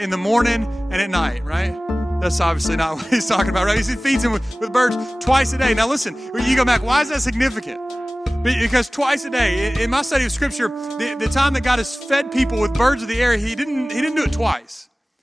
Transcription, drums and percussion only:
3.03 closed hi-hat
3.40 closed hi-hat
3.58 closed hi-hat
3.76 kick, cross-stick, closed hi-hat
4.15 cross-stick, closed hi-hat
4.33 cross-stick, closed hi-hat
4.51 closed hi-hat
4.91 closed hi-hat
5.09 closed hi-hat
5.27 kick, cross-stick, closed hi-hat
5.64 open hi-hat
5.84 closed hi-hat
6.01 closed hi-hat
6.39 closed hi-hat
6.57 closed hi-hat
6.75 kick, cross-stick, closed hi-hat
7.14 closed hi-hat
7.33 closed hi-hat
7.50 closed hi-hat
7.90 closed hi-hat
8.08 closed hi-hat
8.26 kick, cross-stick, closed hi-hat
8.64 open hi-hat
8.83 closed hi-hat
9.01 closed hi-hat
9.38 closed hi-hat
9.57 closed hi-hat
9.75 kick, cross-stick, closed hi-hat
10.14 cross-stick, closed hi-hat
10.33 closed hi-hat
10.51 closed hi-hat
10.90 closed hi-hat
11.08 closed hi-hat
11.26 kick, cross-stick, closed hi-hat
11.63 open hi-hat
11.83 closed hi-hat
12.01 closed hi-hat
12.38 closed hi-hat
12.57 closed hi-hat
12.75 kick, cross-stick, closed hi-hat
13.14 closed hi-hat
13.32 closed hi-hat
13.50 closed hi-hat
13.90 closed hi-hat
14.08 closed hi-hat
14.26 kick, snare

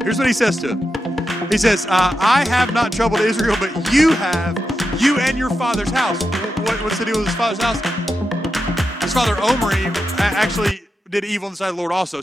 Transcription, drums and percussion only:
0.01 cross-stick
0.11 closed hi-hat, high tom, claves
0.24 percussion blips, cabasa
0.35 cabasa
0.48 high tom
0.58 closed hi-hat, cabasa
0.71 cabasa
0.82 high tom, cabasa
0.95 cross-stick, percussion blips, cabasa, claves
1.05 closed hi-hat
1.18 cross-stick, high tom, percussion blips, cabasa
1.28 clap, high tom
1.52 closed hi-hat
1.65 clap, high tom
1.88 claves
1.99 closed hi-hat, high tom
2.12 percussion blips
2.22 clap
2.35 high tom
2.46 closed hi-hat
2.58 clap
2.69 cross-stick, high tom, claves
2.82 percussion blips
2.92 closed hi-hat
3.05 high tom
3.16 clap
3.39 closed hi-hat, high tom
3.52 clap, claves
3.76 high tom
3.86 clap, closed hi-hat
3.99 percussion blips
4.10 clap, high tom
4.33 closed hi-hat, claves
4.46 high tom
4.56 cross-stick
4.69 percussion blips
4.80 clap, closed hi-hat, high tom
4.93 percussion blips
5.03 clap
5.16 high tom, claves
5.27 closed hi-hat
5.50 high tom
5.74 closed hi-hat
5.87 high tom, percussion blips
5.97 clap, claves
6.21 closed hi-hat, high tom
6.34 clap
6.44 cross-stick
6.57 high tom, percussion blips
6.67 clap, closed hi-hat
6.80 claves
6.91 clap, high tom
7.14 closed hi-hat
7.27 clap, high tom
7.61 clap, closed hi-hat, high tom, claves
7.74 percussion blips
7.85 clap
7.98 high tom
8.08 closed hi-hat
8.31 cross-stick, high tom
8.44 percussion blips, claves
8.55 clap, closed hi-hat
8.68 high tom, percussion blips
8.78 kick, clap, high tom, cabasa
9.02 clap, closed hi-hat
9.15 high tom, cabasa
9.25 kick, clap, cabasa
9.38 cross-stick, claves
9.49 clap, closed hi-hat, high tom
9.62 percussion blips, cabasa
9.72 kick, clap, cabasa
9.85 high tom
9.96 clap, closed hi-hat, cabasa
10.09 cabasa
10.19 kick, clap, high tom, cabasa, claves
10.32 cross-stick, percussion blips, cabasa
10.42 cross-stick, clap, closed hi-hat
10.55 high tom, cabasa
10.66 kick, clap, cabasa

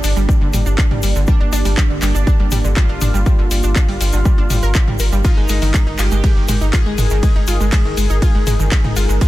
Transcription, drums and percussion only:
0.04 open hi-hat, shaker
0.16 shaker
0.29 kick, shaker
0.53 mid tom, open hi-hat, shaker
0.66 shaker
0.78 kick, clap, shaker
0.91 mid tom
1.03 open hi-hat, shaker
1.16 shaker
1.27 kick, shaker
1.53 open hi-hat, shaker
1.65 open hi-hat, shaker
1.77 kick, clap, shaker
2.02 clap, open hi-hat, shaker
2.15 shaker
2.27 kick, shaker
2.51 mid tom, open hi-hat, shaker
2.65 shaker
2.76 kick, clap, shaker
3.01 mid tom, open hi-hat, shaker
3.15 shaker
3.26 kick, shaker
3.51 open hi-hat, shaker
3.63 shaker
3.76 kick, clap, shaker
3.88 open hi-hat
4.01 open hi-hat, shaker
4.13 shaker
4.25 kick, shaker
4.50 mid tom, open hi-hat, shaker
4.63 shaker
4.75 kick, clap, shaker
4.88 mid tom
4.99 open hi-hat, shaker
5.12 shaker
5.24 kick, ride, shaker
5.49 open hi-hat, shaker
5.62 open hi-hat, shaker
5.74 kick, clap, ride, shaker
5.99 clap, open hi-hat, shaker
6.11 shaker
6.24 kick, ride, shaker
6.48 mid tom, open hi-hat, shaker
6.61 shaker
6.73 kick, clap, ride, shaker
6.98 mid tom, open hi-hat, shaker
7.10 shaker
7.23 kick, ride, shaker
7.47 open hi-hat, shaker
7.61 shaker
7.72 kick, clap, ride, shaker
7.97 open hi-hat, shaker
8.10 shaker
8.22 kick, ride, shaker
8.47 mid tom, open hi-hat, shaker
8.60 shaker
8.71 kick, clap, ride, shaker
8.84 mid tom
8.96 open hi-hat, shaker
9.10 shaker
9.21 kick, ride, shaker

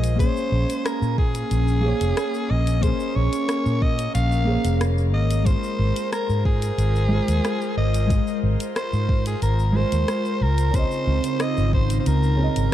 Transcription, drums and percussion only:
0.04 closed hi-hat, shaker
0.19 kick, closed hi-hat, shaker
0.37 shaker
0.70 closed hi-hat, shaker
0.86 cross-stick, closed hi-hat, shaker
1.02 shaker
1.18 kick
1.35 closed hi-hat, shaker
1.51 closed hi-hat, shaker
1.68 shaker
2.01 closed hi-hat, shaker
2.17 cross-stick, closed hi-hat, shaker
2.34 shaker
2.67 closed hi-hat, shaker
2.83 kick, closed hi-hat, shaker
3.00 shaker
3.33 closed hi-hat, shaker
3.49 cross-stick, closed hi-hat, shaker
3.66 shaker
3.82 kick
3.99 closed hi-hat, shaker
4.15 closed hi-hat, shaker
4.32 shaker
4.65 closed hi-hat, shaker
4.81 cross-stick, closed hi-hat, shaker
4.98 shaker
5.31 closed hi-hat, shaker
5.46 kick, closed hi-hat, shaker
5.63 shaker
5.96 closed hi-hat, shaker
6.13 cross-stick, closed hi-hat, shaker
6.29 shaker
6.45 kick
6.62 closed hi-hat, shaker
6.79 closed hi-hat, shaker
6.96 shaker
7.28 closed hi-hat, shaker
7.45 cross-stick, closed hi-hat, shaker
7.61 shaker
7.94 closed hi-hat, shaker
8.10 kick, closed hi-hat, shaker
8.27 shaker
8.60 closed hi-hat, shaker
8.76 cross-stick, closed hi-hat, shaker
8.93 shaker
9.09 kick
9.26 closed hi-hat, shaker
9.42 closed hi-hat, shaker
9.59 shaker
9.92 closed hi-hat, shaker
10.08 cross-stick, closed hi-hat, shaker
10.25 shaker
10.58 closed hi-hat, shaker
10.74 kick, closed hi-hat, shaker
10.91 shaker
11.24 closed hi-hat, shaker
11.40 cross-stick, closed hi-hat, shaker
11.57 shaker
11.73 kick
11.90 closed hi-hat, shaker
12.06 closed hi-hat, shaker
12.23 shaker
12.56 closed hi-hat, shaker

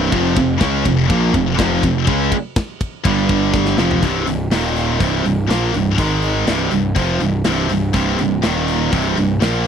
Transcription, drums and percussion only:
0.12 kick, ride
0.36 kick, ride
0.60 kick, snare, ride
0.85 kick, ride
1.10 kick, ride
1.34 kick, ride
1.59 kick, snare, ride
1.83 kick, ride
2.07 kick, ride
2.32 kick, ride
2.56 kick, snare, ride
2.81 kick, ride
3.05 kick, ride
3.29 kick, ride
3.54 kick, snare
3.65 snare
3.78 snare
3.91 floor tom
4.03 kick, open hi-hat
4.27 open hi-hat
4.51 snare, open hi-hat
4.76 open hi-hat
5.00 kick, open hi-hat
5.25 open hi-hat
5.50 snare, open hi-hat
5.74 open hi-hat
5.98 kick, open hi-hat
6.22 open hi-hat
6.47 snare, open hi-hat
6.71 open hi-hat
6.96 kick, open hi-hat
7.20 open hi-hat
7.44 snare, open hi-hat
7.70 open hi-hat
7.93 kick, open hi-hat
8.19 open hi-hat
8.43 snare, open hi-hat
8.68 open hi-hat
8.93 kick, open hi-hat
9.17 open hi-hat
9.42 snare, open hi-hat

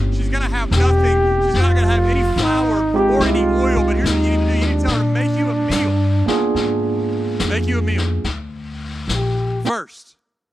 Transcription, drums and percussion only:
0.72 snare, hi-hat pedal
1.54 brush sweep, snare
2.37 snare, hi-hat pedal
3.20 brush sweep, snare
3.77 kick
4.05 snare, hi-hat pedal
4.61 snare
4.88 brush sweep, snare
5.71 snare, hi-hat pedal
6.28 snare
6.56 brush sweep, snare
7.40 snare, hi-hat pedal
7.98 snare
8.24 brush sweep, snare
9.09 snare, hi-hat pedal
9.65 snare

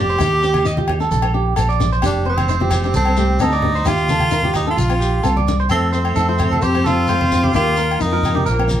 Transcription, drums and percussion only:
0.09 shekere
0.19 low conga, low agogo, shekere
0.43 shekere
0.54 high conga, low agogo, shekere
0.66 shekere
0.77 high conga
0.88 low conga, low agogo
1.01 shekere
1.11 high conga, shekere
1.22 low agogo
1.56 low agogo, shekere
1.70 shekere
1.80 low conga, shekere
1.92 shekere
2.02 low conga, low agogo, shekere
2.38 high conga, low agogo, shekere
2.49 shekere
2.60 high conga
2.71 low conga, low agogo, shekere
2.83 shekere
2.94 high conga, shekere
3.05 low agogo
3.17 shekere
3.39 low agogo, shekere
3.52 shekere
3.62 low conga
3.75 shekere
3.85 low conga, low agogo, shekere
3.97 shekere
4.08 high conga, shekere
4.20 high conga, low agogo
4.31 shekere
4.43 high conga
4.54 low conga, low agogo, shekere
4.78 high conga, shekere
4.90 low agogo, shekere
5.01 shekere
5.23 low agogo, shekere
5.37 high conga, shekere
5.48 low conga, shekere
5.59 shekere
5.69 low agogo, shekere
5.93 shekere
6.05 low agogo
6.16 shekere
6.38 high conga, low conga, low agogo, shekere
6.53 high conga
6.62 shekere
6.75 low agogo
6.86 high conga, shekere
7.07 low agogo, shekere
7.21 high conga
7.32 low conga, shekere
7.44 high conga
7.54 low agogo, shekere
7.76 shekere
7.91 low agogo
8.00 shekere
8.23 high conga, low conga, low agogo, shekere
8.37 high conga
8.46 shekere
8.59 low agogo
8.69 high conga, shekere

